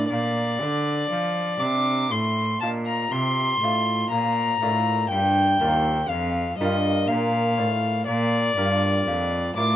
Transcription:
Already playing: cello A2
0.10 cello A#2, lute A#2, violin D5
0.61 cello D3, lute D3 D4 D5
1.11 cello F3, lute F3
1.60 cello C3, lute C3 D4 D5, violin D6
2.11 cello A2, lute A2, violin C6
2.61 cello A#2, lute A#2 F4 D#5, violin A5
2.86 violin A#5
3.12 cello C3, lute C3, violin C6
3.61 cello A2, lute A2 F4 D#5
4.10 cello A#2, lute A#2, violin A#5
4.61 cello A2, lute A2 A#3 F4 D5
5.10 cello G2, lute G2, violin G5
5.61 cello D#2, lute D#2 A#3 F4 D5
6.09 cello F2, lute F2, violin F5
6.59 cello G2, lute G2 A#3 F4 D5, violin D#5
7.08 cello A#2, lute A#2, violin F5
7.58 lute A2 A#3 F4 D5, cello A2
8.07 lute A#2, cello A#2, violin D5
8.57 lute G2 A#3 F4 D5, cello G2
9.07 cello F2, lute F2
9.56 lute A2 A#3 F4 D5, cello A2, violin D6

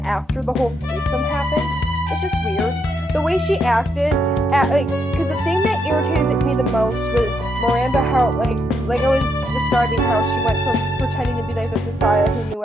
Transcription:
Already playing: fingered electric bass D2
0.04 closed hi-hat
0.17 closed hi-hat
0.29 fingered electric bass D2, kick, closed hi-hat
0.42 closed hi-hat
0.55 fingered electric bass D2, snare
0.81 fingered electric bass D2, violin section D5, closed hi-hat
0.90 violin section E5
0.94 violin section D5, closed hi-hat
1.06 fingered electric bass D2, kick, closed hi-hat
1.19 closed hi-hat
1.31 fingered electric bass D2, violin section B5, closed hi-hat
1.45 closed hi-hat
1.57 fingered electric bass D2, snare
1.70 snare, closed hi-hat
1.83 fingered electric bass E2, kick, closed hi-hat
1.95 closed hi-hat
2.08 violin section G5, closed hi-hat
2.21 closed hi-hat
2.33 fingered electric bass E2, kick, closed hi-hat
2.46 closed hi-hat
2.59 fingered electric bass E2, violin section F#5, snare
2.72 closed hi-hat
2.84 fingered electric bass E2, violin section E5, kick, closed hi-hat
2.97 closed hi-hat
3.09 fingered electric bass E2, violin section E5, kick, closed hi-hat
3.35 fingered electric bass E2, closed hi-hat
3.48 closed hi-hat
3.61 fingered electric bass E2, snare
3.74 snare, closed hi-hat
3.86 fingered electric bass E2, kick, closed hi-hat
3.99 closed hi-hat
4.11 fingered electric bass F#2, grand piano C#3 C#4 F#4 A4 C#5, kick, closed hi-hat
4.25 closed hi-hat
4.37 fingered electric bass F#2, kick, closed hi-hat
4.50 closed hi-hat
4.62 fingered electric bass F#2, snare
4.76 closed hi-hat
4.88 fingered electric bass F#2, violin section C#5, closed hi-hat
5.01 closed hi-hat
5.13 fingered electric bass F#2, kick, closed hi-hat
5.26 closed hi-hat
5.33 violin section B5
5.39 fingered electric bass F#2, violin section A5, closed hi-hat
5.52 closed hi-hat
5.64 fingered electric bass F#2, snare
5.78 snare
5.90 fingered electric bass F#2, grand piano C#4 F#4 A4 B4, closed hi-hat
6.03 closed hi-hat
6.15 fingered electric bass B1, grand piano B2 F#3 D4 F#4 B4 D5, kick, closed hi-hat
6.29 closed hi-hat
6.41 fingered electric bass B1, kick, closed hi-hat
6.53 closed hi-hat
6.66 fingered electric bass B1, snare
6.92 fingered electric bass B1, violin section D5, closed hi-hat
7.05 closed hi-hat
7.17 fingered electric bass B1, kick, closed hi-hat
7.42 fingered electric bass B1, violin section B5, closed hi-hat
7.56 closed hi-hat
7.68 fingered electric bass B1, snare
7.81 snare, closed hi-hat
7.94 fingered electric bass D2, grand piano A2 D4 F#4 A4 D5, kick, closed hi-hat
8.07 closed hi-hat
8.19 closed hi-hat
8.32 closed hi-hat
8.44 fingered electric bass D2, kick, closed hi-hat
8.57 closed hi-hat
8.71 fingered electric bass D2, snare
8.96 fingered electric bass D2, violin section D5, closed hi-hat
9.09 closed hi-hat
9.21 fingered electric bass D2, kick, closed hi-hat
9.46 fingered electric bass D2, violin section B5, closed hi-hat
9.60 closed hi-hat
9.72 fingered electric bass D2, snare
9.85 snare, closed hi-hat
9.97 fingered electric bass F#1, grand piano C#3 C#4 F#4 A4 C#5, violin section A5, kick, closed hi-hat
10.11 closed hi-hat
10.23 closed hi-hat
10.48 fingered electric bass F#1, kick, closed hi-hat
10.61 closed hi-hat
10.74 fingered electric bass F#1, snare
10.87 closed hi-hat
11.00 fingered electric bass F#1, kick, closed hi-hat
11.13 closed hi-hat
11.25 fingered electric bass F#1, kick, closed hi-hat
11.38 closed hi-hat
11.50 fingered electric bass F#1, closed hi-hat
11.63 closed hi-hat
11.75 fingered electric bass F#1, snare
12.01 fingered electric bass F#1, grand piano C#4 F#4 A4 C#5, kick, open hi-hat
12.14 closed hi-hat
12.26 fingered electric bass F#1, kick, crash

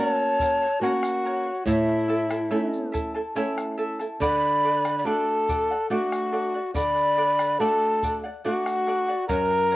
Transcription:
Already playing: nylon-string guitar A#3 C#4 F#4, pan flute C#5
0.00 charango A#4 C#5 F#5, quena A5
0.39 charango A#4 C#5 F#5, bombo low, shaker
0.62 charango C#5 F#5
0.81 nylon-string guitar A#3 C#4 F#4, pan flute F#4, charango A#4 C#5 F#5, quena F#5
1.03 bombo rim, shaker
1.24 charango A#4 C#5 F#5, bombo rim
1.46 charango C#5 F#5
1.66 nylon-string guitar A2, pan flute E4, charango E4 A4 C#5 E5 A5, quena E5, bombo low, shaker
1.89 bombo rim
2.08 charango E4 A4 E5 A5, bombo rim
2.29 charango E4 A4 A5, bombo rim, shaker
2.50 nylon-string guitar A3 C#4 E4, charango E4 A4 C#5 E5 A5
2.73 shaker
2.92 charango E4 A4 E5 A5, bombo rim, bombo low, shaker
3.14 charango E4 A4 A5, bombo rim
3.35 nylon-string guitar A3 C#4 E4, charango E4 A4 C#5 E5 A5
3.58 bombo rim, shaker
3.78 charango E4 A4 E5 A5
3.99 charango E4 A4 A5, bombo rim, shaker
4.20 nylon-string guitar D3, charango A4 D5 F#5, pan flute D5, quena B5, bombo low, shaker
4.43 shaker
4.64 charango A4 D5 F#5, bombo rim
4.85 charango D5 F#5, bombo rim, shaker
4.98 pan flute D5, quena B5
5.04 nylon-string guitar A3 D4 F#4, charango A4 D5 F#5, pan flute A4, quena A5, bombo rim
5.49 charango A4 D5 F#5, bombo low, shaker
5.71 charango D5 F#5
5.90 nylon-string guitar A3 D4 F#4, pan flute F#4, charango A4 D5 F#5, quena F#5
6.12 bombo rim, shaker
6.32 charango A4 D5 F#5, bombo rim
6.54 charango D5 F#5
6.74 nylon-string guitar D3, charango A4 D5 F#5, pan flute D5, quena B5, bombo low, shaker
6.96 bombo rim, shaker
7.17 charango A4 D5 F#5, bombo rim
7.39 charango D5 F#5, bombo rim, shaker
7.60 nylon-string guitar A3 D4 F#4, charango A4 D5 F#5, pan flute A4, quena A5, bombo rim
8.03 charango A4 D5 F#5, bombo low, shaker
8.24 charango D5 F#5
8.45 nylon-string guitar A3 D4 F#4, pan flute F#4, charango A4 D5 F#5, quena F#5
8.66 bombo rim, shaker
8.87 charango A4 D5 F#5, bombo rim
9.08 charango D5 F#5
9.28 nylon-string guitar F#2, pan flute A#4, charango A#4 C#5 F#5, quena A#5, bombo low, shaker
9.51 bombo rim, shaker
9.70 charango A#4 C#5 F#5

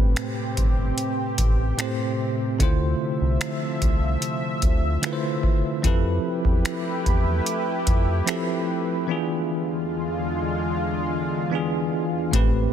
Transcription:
Already playing: analog synth bass G1, tine electric piano A2 A3 C4 G4 B4, analog synth pad C3 C4 G4
0.16 finger snap, closed hi-hat
0.57 analog synth bass G1, kick, closed hi-hat
0.98 closed hi-hat
1.38 analog synth bass A1, kick, closed hi-hat
1.77 tine electric piano A2 A3 C4 G4, finger snap, closed hi-hat
1.82 tine electric piano C5
2.59 analog synth bass D2, tine electric piano D3 A3 E4 F4, analog synth pad F3 E5, kick, closed hi-hat
2.63 tine electric piano C5
3.21 analog synth bass C2
3.41 finger snap, closed hi-hat
3.82 analog synth bass C2, kick, closed hi-hat
4.22 closed hi-hat
4.62 analog synth bass D2, kick, closed hi-hat
5.02 tine electric piano D3 A3 E4 F4, finger snap, closed hi-hat
5.06 tine electric piano B4
5.13 tine electric piano C5
5.43 kick
5.82 analog synth bass F2, tine electric piano F3 C4 E4 G4 A4, analog synth pad A3 E4 G4 B4, kick, closed hi-hat
5.87 tine electric piano B4
6.45 analog synth bass E2, kick
6.65 finger snap, closed hi-hat
7.06 analog synth bass E2, kick, closed hi-hat
7.46 closed hi-hat
7.87 analog synth bass F2, kick, closed hi-hat
8.26 tine electric piano F3 C4 E4 G4 A4, finger snap, closed hi-hat
8.30 tine electric piano B4
9.07 analog synth pad E2 D3 G#3 F4, tine electric piano E3 B3 D4 F4
9.11 tine electric piano G#4
11.50 tine electric piano E3 B3 D4 F4
11.55 tine electric piano G#4
12.31 analog synth bass A1, tine electric piano A2 A3 C4 G4, analog synth pad C3 G4 B4, kick, closed hi-hat
12.36 tine electric piano B4

